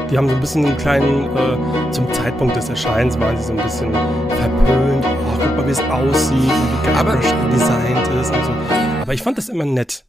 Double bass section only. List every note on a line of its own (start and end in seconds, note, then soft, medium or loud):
0.00 0.56 D#2 soft
0.65 1.30 D#2 soft
1.38 2.03 D#2 medium
2.12 2.76 D#2 soft
2.85 3.49 D#2 medium
3.58 4.22 D#2 medium
4.32 4.96 D#2 medium
5.05 5.69 D#2 medium
5.78 6.42 D#2 medium
6.51 7.15 D#2 medium
7.24 7.88 D#2 medium
7.97 8.61 D#2 medium
8.70 9.04 D#2 medium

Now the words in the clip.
Die haben so ein bisschen einen kleinen, äh, zum Zeitpunkt des Erscheinens waren sie so ein bisschen verpönt. Oh, guck mal, wie es aussieht und wie Guybrush designt ist und so. Ja. Aber ich fand das immer nett.